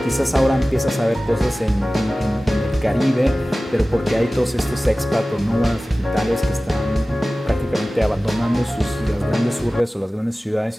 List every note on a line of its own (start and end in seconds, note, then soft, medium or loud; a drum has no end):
0.00 0.23 C4 medium
0.00 0.23 F4 medium
0.00 0.23 G#4 medium
0.00 0.24 A#4 medium
0.09 0.30 C2 medium
0.09 closed hi-hat medium
0.35 0.67 C#2 medium
0.35 0.62 C#4 medium
0.35 0.63 F4 medium
0.35 0.63 G#4 medium
0.35 0.63 C#5 medium
0.35 kick loud
0.35 snare loud
0.35 closed hi-hat medium
0.62 kick medium
0.62 closed hi-hat medium
0.74 0.86 C#2 medium
0.74 1.11 C#4 medium
0.74 1.11 F4 medium
0.74 1.11 G#4 medium
0.74 1.12 C#5 medium
0.88 1.10 C#3 medium
0.88 snare loud
0.88 closed hi-hat medium
1.14 1.36 G#1 medium
1.14 1.40 A#5 medium
1.14 closed hi-hat medium
1.28 1.41 C#4 medium
1.28 1.42 F4 medium
1.28 1.42 G#4 medium
1.28 1.42 C5 medium
1.41 1.52 F#1 loud
1.41 1.91 G#5 medium
1.41 kick medium
1.41 snare medium
1.41 closed hi-hat medium
1.54 muted fingered electric bass stroke soft
1.68 2.10 A#1 medium
1.68 kick medium
1.68 closed hi-hat medium
1.81 1.99 C#4 medium
1.81 1.99 F#4 medium
1.81 2.00 A#4 medium
1.81 2.00 C#5 medium
1.94 2.44 F#5 medium
1.94 snare loud
1.94 closed hi-hat medium
2.07 2.34 C#4 medium
2.07 2.35 F#4 medium
2.07 2.35 A#4 medium
2.07 2.35 D#5 medium
2.20 2.41 C2 medium
2.20 closed hi-hat medium
2.47 2.78 C#2 medium
2.47 2.74 C#4 medium
2.47 2.74 F4 medium
2.47 2.74 G#4 medium
2.47 2.75 C#5 medium
2.47 kick loud
2.47 snare loud
2.47 closed hi-hat medium
2.74 kick medium
2.74 closed hi-hat medium
2.86 2.97 C#2 medium
2.86 3.22 C#4 medium
2.86 3.22 F4 medium
2.86 3.23 G#4 medium
2.86 3.23 D#5 medium
3.00 3.21 C#3 medium
3.00 snare loud
3.00 closed hi-hat medium
3.26 3.47 F1 medium
3.26 3.79 C4 medium
3.26 3.79 F4 medium
3.26 3.79 G#4 medium
3.26 3.80 C5 medium
3.26 kick medium
3.26 closed hi-hat medium
3.52 snare medium
3.52 closed hi-hat medium
3.66 muted fingered electric bass stroke soft
3.80 4.21 G#1 medium
3.80 kick medium
3.80 closed hi-hat medium
3.92 4.10 C4 medium
3.92 4.10 F4 medium
3.92 4.11 G#4 medium
3.92 4.11 C5 medium
4.06 snare loud
4.06 closed hi-hat medium
4.18 4.45 C4 medium
4.18 4.46 F4 medium
4.18 4.46 G#4 medium
4.18 4.46 C5 medium
4.32 4.53 C2 medium
4.32 closed hi-hat medium
4.58 4.90 C#2 medium
4.58 4.85 C#4 medium
4.58 4.85 F4 medium
4.58 4.86 G#4 medium
4.58 4.86 C#5 medium
4.58 kick loud
4.58 snare loud
4.58 closed hi-hat medium
4.85 kick medium
4.85 closed hi-hat medium
4.97 5.08 C#2 medium
4.97 5.33 C#4 medium
4.97 5.33 F4 medium
4.97 5.34 G#4 medium
4.97 5.34 C#5 medium
5.12 5.32 C#3 medium
5.12 snare medium
5.12 closed hi-hat medium
5.38 5.58 G#1 medium
5.38 closed hi-hat medium
5.50 5.64 C#4 medium
5.50 5.64 F4 medium
5.50 5.64 G#4 medium
5.50 5.64 C#5 medium
5.64 5.74 F#1 medium
5.64 kick medium
5.64 snare medium
5.64 closed hi-hat medium
5.78 muted fingered electric bass stroke soft
5.91 6.32 A#1 medium
5.91 kick medium
5.91 closed hi-hat medium
6.03 6.21 C#4 medium
6.03 6.22 F#4 medium
6.03 6.22 A#4 medium
6.03 6.22 C#5 medium
6.17 snare medium
6.17 closed hi-hat medium
6.29 6.56 C#4 medium
6.29 6.57 F#4 medium
6.29 6.57 A#4 medium
6.29 6.57 C#5 medium
6.43 6.64 C2 medium
6.43 kick medium
6.43 closed hi-hat medium
6.69 7.00 C#2 medium
6.69 6.96 C#4 medium
6.69 6.97 F4 medium
6.69 6.97 G#4 medium
6.69 6.97 C#5 medium
6.69 kick loud
6.69 snare loud
6.69 closed hi-hat medium
6.96 kick medium
6.96 closed hi-hat medium
7.08 7.19 C#2 medium
7.08 7.45 C#4 medium
7.08 7.45 F4 medium
7.08 7.45 G#4 medium
7.08 7.45 C#5 medium
7.22 7.43 C#3 medium
7.22 snare loud
7.22 closed hi-hat medium
7.48 7.69 F1 medium
7.48 8.01 C4 medium
7.48 8.01 F4 medium
7.48 8.02 G#4 medium
7.48 8.02 C5 loud
7.48 kick medium
7.48 closed hi-hat medium
7.75 snare medium
7.75 closed hi-hat medium
7.88 muted fingered electric bass stroke soft
8.01 8.43 G#1 medium
8.01 kick medium
8.01 closed hi-hat medium
8.28 8.41 A#5 medium
8.28 snare medium
8.28 closed hi-hat loud
8.41 8.54 D#5 medium
8.41 8.54 C6 medium
8.53 8.74 C2 medium
8.53 8.67 C5 medium
8.53 8.67 G#5 medium
8.53 snare soft
8.53 closed hi-hat medium
8.68 8.80 G#4 soft
8.68 8.93 F5 medium
8.80 9.12 C#2 medium
8.80 9.07 C#4 medium
8.80 9.08 F4 medium
8.80 9.08 G#4 medium
8.80 9.08 C#5 medium
8.80 kick loud
8.80 snare loud
8.80 closed hi-hat medium
9.07 kick medium
9.07 closed hi-hat medium
9.19 9.30 C#2 medium
9.19 9.56 C#4 medium
9.19 9.56 F4 medium
9.19 9.57 G#4 medium
9.19 9.57 D#5 medium
9.33 9.54 C#3 medium
9.33 snare loud
9.33 closed hi-hat medium
9.59 9.80 G#1 medium
9.59 closed hi-hat medium
9.74 9.80 C#4 medium
9.74 9.80 F4 medium
9.74 9.80 G#4 medium
9.74 9.80 C#5 medium